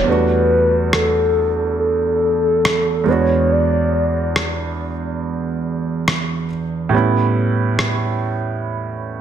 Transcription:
0, 0, Header, 1, 5, 480
1, 0, Start_track
1, 0, Tempo, 857143
1, 40, Time_signature, 4, 2, 24, 8
1, 5155, End_track
2, 0, Start_track
2, 0, Title_t, "Soft synth lead"
2, 0, Program_c, 0, 80
2, 45, Note_on_c, 0, 71, 102
2, 523, Note_off_c, 0, 71, 0
2, 527, Note_on_c, 0, 69, 95
2, 981, Note_off_c, 0, 69, 0
2, 1006, Note_on_c, 0, 69, 101
2, 1726, Note_on_c, 0, 73, 100
2, 1734, Note_off_c, 0, 69, 0
2, 1966, Note_on_c, 0, 74, 106
2, 1974, Note_off_c, 0, 73, 0
2, 2443, Note_off_c, 0, 74, 0
2, 5155, End_track
3, 0, Start_track
3, 0, Title_t, "Synth bell"
3, 0, Program_c, 1, 98
3, 0, Note_on_c, 1, 62, 76
3, 257, Note_off_c, 1, 62, 0
3, 5155, End_track
4, 0, Start_track
4, 0, Title_t, "Grand piano"
4, 0, Program_c, 2, 0
4, 0, Control_c, 2, 64, 127
4, 21, Note_on_c, 2, 40, 62
4, 31, Note_on_c, 2, 55, 52
4, 41, Note_on_c, 2, 57, 54
4, 47, Control_c, 2, 64, 0
4, 51, Note_on_c, 2, 62, 54
4, 61, Note_on_c, 2, 66, 68
4, 139, Control_c, 2, 64, 127
4, 1688, Note_off_c, 2, 40, 0
4, 1693, Note_off_c, 2, 55, 0
4, 1698, Note_off_c, 2, 57, 0
4, 1701, Note_on_c, 2, 40, 62
4, 1703, Note_off_c, 2, 62, 0
4, 1708, Note_off_c, 2, 66, 0
4, 1711, Note_on_c, 2, 56, 55
4, 1721, Note_on_c, 2, 59, 55
4, 1729, Control_c, 2, 64, 0
4, 1731, Note_on_c, 2, 62, 54
4, 1742, Note_on_c, 2, 66, 66
4, 1811, Control_c, 2, 64, 127
4, 3608, Note_off_c, 2, 40, 0
4, 3613, Note_off_c, 2, 56, 0
4, 3618, Note_off_c, 2, 59, 0
4, 3623, Note_off_c, 2, 62, 0
4, 3629, Note_off_c, 2, 66, 0
4, 3860, Note_on_c, 2, 45, 76
4, 3870, Note_on_c, 2, 55, 68
4, 3881, Note_on_c, 2, 59, 68
4, 3887, Control_c, 2, 64, 0
4, 3891, Note_on_c, 2, 61, 65
4, 3901, Note_on_c, 2, 64, 77
4, 4000, Control_c, 2, 64, 127
4, 5155, Note_off_c, 2, 45, 0
4, 5155, Note_off_c, 2, 55, 0
4, 5155, Note_off_c, 2, 59, 0
4, 5155, Note_off_c, 2, 61, 0
4, 5155, Note_off_c, 2, 64, 0
4, 5155, End_track
5, 0, Start_track
5, 0, Title_t, "Drums"
5, 521, Note_on_c, 9, 37, 113
5, 577, Note_off_c, 9, 37, 0
5, 1484, Note_on_c, 9, 37, 115
5, 1540, Note_off_c, 9, 37, 0
5, 2441, Note_on_c, 9, 37, 114
5, 2497, Note_off_c, 9, 37, 0
5, 3404, Note_on_c, 9, 37, 107
5, 3460, Note_off_c, 9, 37, 0
5, 4362, Note_on_c, 9, 37, 109
5, 4418, Note_off_c, 9, 37, 0
5, 5155, End_track
0, 0, End_of_file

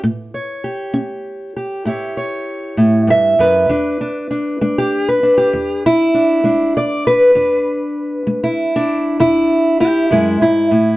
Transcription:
0, 0, Header, 1, 2, 480
1, 0, Start_track
1, 0, Tempo, 609756
1, 32, Time_signature, 12, 3, 24, 8
1, 8633, End_track
2, 0, Start_track
2, 0, Title_t, "Steel-string acoustic guitar"
2, 0, Program_c, 0, 25
2, 28, Note_on_c, 0, 45, 78
2, 269, Note_on_c, 0, 73, 42
2, 461, Note_off_c, 0, 45, 0
2, 504, Note_on_c, 0, 67, 45
2, 736, Note_on_c, 0, 61, 68
2, 1175, Note_off_c, 0, 61, 0
2, 1223, Note_off_c, 0, 67, 0
2, 1232, Note_on_c, 0, 67, 44
2, 1459, Note_on_c, 0, 45, 65
2, 1465, Note_off_c, 0, 67, 0
2, 1467, Note_on_c, 0, 64, 43
2, 1469, Note_off_c, 0, 73, 0
2, 1474, Note_on_c, 0, 67, 49
2, 1482, Note_on_c, 0, 73, 40
2, 1700, Note_off_c, 0, 73, 0
2, 1709, Note_on_c, 0, 73, 46
2, 1896, Note_off_c, 0, 45, 0
2, 2183, Note_on_c, 0, 45, 59
2, 2418, Note_on_c, 0, 43, 55
2, 2426, Note_off_c, 0, 45, 0
2, 2429, Note_off_c, 0, 73, 0
2, 2443, Note_on_c, 0, 76, 88
2, 2663, Note_off_c, 0, 43, 0
2, 2668, Note_on_c, 0, 42, 58
2, 2671, Note_off_c, 0, 67, 0
2, 2679, Note_on_c, 0, 71, 85
2, 2905, Note_off_c, 0, 42, 0
2, 2907, Note_off_c, 0, 64, 0
2, 2908, Note_on_c, 0, 40, 81
2, 2910, Note_on_c, 0, 62, 50
2, 2916, Note_off_c, 0, 76, 0
2, 3151, Note_off_c, 0, 62, 0
2, 3155, Note_on_c, 0, 62, 48
2, 3340, Note_off_c, 0, 40, 0
2, 3387, Note_off_c, 0, 62, 0
2, 3390, Note_on_c, 0, 62, 41
2, 3630, Note_off_c, 0, 62, 0
2, 3631, Note_on_c, 0, 56, 65
2, 3633, Note_on_c, 0, 62, 47
2, 3754, Note_off_c, 0, 71, 0
2, 3765, Note_on_c, 0, 67, 76
2, 3997, Note_off_c, 0, 67, 0
2, 4003, Note_on_c, 0, 71, 69
2, 4062, Note_off_c, 0, 56, 0
2, 4113, Note_off_c, 0, 62, 0
2, 4116, Note_on_c, 0, 62, 42
2, 4232, Note_on_c, 0, 67, 70
2, 4355, Note_on_c, 0, 40, 70
2, 4590, Note_off_c, 0, 67, 0
2, 4596, Note_off_c, 0, 71, 0
2, 4614, Note_on_c, 0, 64, 105
2, 4784, Note_off_c, 0, 40, 0
2, 4827, Note_off_c, 0, 62, 0
2, 4836, Note_on_c, 0, 62, 46
2, 5063, Note_off_c, 0, 62, 0
2, 5067, Note_on_c, 0, 56, 63
2, 5073, Note_on_c, 0, 62, 48
2, 5322, Note_off_c, 0, 64, 0
2, 5328, Note_on_c, 0, 74, 91
2, 5500, Note_off_c, 0, 56, 0
2, 5559, Note_off_c, 0, 74, 0
2, 5565, Note_on_c, 0, 71, 103
2, 5763, Note_off_c, 0, 62, 0
2, 5787, Note_on_c, 0, 40, 76
2, 5792, Note_on_c, 0, 62, 50
2, 6221, Note_off_c, 0, 40, 0
2, 6508, Note_on_c, 0, 56, 66
2, 6637, Note_off_c, 0, 71, 0
2, 6640, Note_on_c, 0, 64, 80
2, 6871, Note_off_c, 0, 62, 0
2, 6894, Note_on_c, 0, 62, 78
2, 6942, Note_off_c, 0, 56, 0
2, 7232, Note_off_c, 0, 64, 0
2, 7239, Note_on_c, 0, 40, 72
2, 7244, Note_on_c, 0, 64, 96
2, 7669, Note_off_c, 0, 40, 0
2, 7709, Note_off_c, 0, 64, 0
2, 7716, Note_on_c, 0, 67, 83
2, 7720, Note_on_c, 0, 64, 79
2, 7725, Note_off_c, 0, 62, 0
2, 7955, Note_on_c, 0, 42, 56
2, 7956, Note_off_c, 0, 64, 0
2, 7956, Note_off_c, 0, 67, 0
2, 7962, Note_on_c, 0, 56, 69
2, 7968, Note_on_c, 0, 64, 85
2, 8193, Note_off_c, 0, 42, 0
2, 8193, Note_off_c, 0, 64, 0
2, 8196, Note_on_c, 0, 44, 57
2, 8199, Note_off_c, 0, 56, 0
2, 8203, Note_on_c, 0, 64, 87
2, 8432, Note_on_c, 0, 45, 59
2, 8436, Note_off_c, 0, 44, 0
2, 8633, Note_off_c, 0, 45, 0
2, 8633, Note_off_c, 0, 64, 0
2, 8633, End_track
0, 0, End_of_file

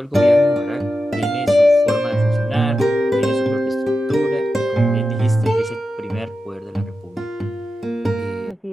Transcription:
0, 0, Header, 1, 2, 480
1, 0, Start_track
1, 0, Key_signature, -2, "minor"
1, 0, Tempo, 660793
1, 97, Time_signature, 4, 2, 24, 8
1, 6179, End_track
2, 0, Start_track
2, 0, Title_t, "Steel-string acoustic guitar"
2, 0, Program_c, 0, 25
2, 101, Note_on_c, 0, 43, 72
2, 106, Note_on_c, 0, 62, 54
2, 109, Note_on_c, 0, 65, 51
2, 110, Note_on_c, 0, 74, 94
2, 115, Note_on_c, 0, 70, 49
2, 397, Note_off_c, 0, 65, 0
2, 406, Note_on_c, 0, 65, 46
2, 543, Note_off_c, 0, 43, 0
2, 582, Note_on_c, 0, 43, 66
2, 814, Note_off_c, 0, 74, 0
2, 817, Note_on_c, 0, 76, 79
2, 879, Note_off_c, 0, 76, 0
2, 890, Note_on_c, 0, 77, 94
2, 1024, Note_off_c, 0, 43, 0
2, 1063, Note_off_c, 0, 77, 0
2, 1070, Note_on_c, 0, 43, 69
2, 1071, Note_on_c, 0, 74, 99
2, 1364, Note_off_c, 0, 70, 0
2, 1367, Note_on_c, 0, 72, 95
2, 1507, Note_off_c, 0, 43, 0
2, 1541, Note_on_c, 0, 45, 58
2, 1839, Note_off_c, 0, 45, 0
2, 1842, Note_on_c, 0, 46, 57
2, 1844, Note_off_c, 0, 74, 0
2, 1999, Note_off_c, 0, 62, 0
2, 1999, Note_off_c, 0, 65, 0
2, 2019, Note_off_c, 0, 46, 0
2, 2021, Note_off_c, 0, 72, 0
2, 2021, Note_on_c, 0, 48, 74
2, 2029, Note_on_c, 0, 60, 50
2, 2032, Note_on_c, 0, 67, 51
2, 2041, Note_on_c, 0, 70, 89
2, 2263, Note_off_c, 0, 70, 0
2, 2266, Note_on_c, 0, 71, 71
2, 2324, Note_off_c, 0, 71, 0
2, 2346, Note_on_c, 0, 72, 89
2, 2463, Note_off_c, 0, 48, 0
2, 2512, Note_on_c, 0, 48, 72
2, 2804, Note_off_c, 0, 67, 0
2, 2807, Note_on_c, 0, 67, 47
2, 2948, Note_off_c, 0, 48, 0
2, 2979, Note_on_c, 0, 48, 71
2, 2990, Note_off_c, 0, 72, 0
2, 3003, Note_on_c, 0, 70, 86
2, 3290, Note_off_c, 0, 70, 0
2, 3303, Note_on_c, 0, 72, 91
2, 3422, Note_off_c, 0, 48, 0
2, 3458, Note_on_c, 0, 46, 62
2, 3758, Note_off_c, 0, 46, 0
2, 3771, Note_on_c, 0, 45, 60
2, 3921, Note_off_c, 0, 60, 0
2, 3943, Note_off_c, 0, 45, 0
2, 3947, Note_on_c, 0, 43, 77
2, 3949, Note_off_c, 0, 72, 0
2, 3965, Note_on_c, 0, 70, 79
2, 4385, Note_off_c, 0, 43, 0
2, 4430, Note_on_c, 0, 43, 72
2, 4867, Note_off_c, 0, 43, 0
2, 4903, Note_on_c, 0, 43, 69
2, 5206, Note_on_c, 0, 65, 46
2, 5228, Note_off_c, 0, 67, 0
2, 5344, Note_off_c, 0, 43, 0
2, 5376, Note_on_c, 0, 43, 71
2, 5685, Note_on_c, 0, 58, 46
2, 5821, Note_off_c, 0, 43, 0
2, 5839, Note_off_c, 0, 70, 0
2, 5840, Note_off_c, 0, 65, 0
2, 5847, Note_on_c, 0, 43, 76
2, 5850, Note_on_c, 0, 70, 67
2, 6179, Note_off_c, 0, 43, 0
2, 6179, Note_off_c, 0, 58, 0
2, 6179, Note_off_c, 0, 70, 0
2, 6179, End_track
0, 0, End_of_file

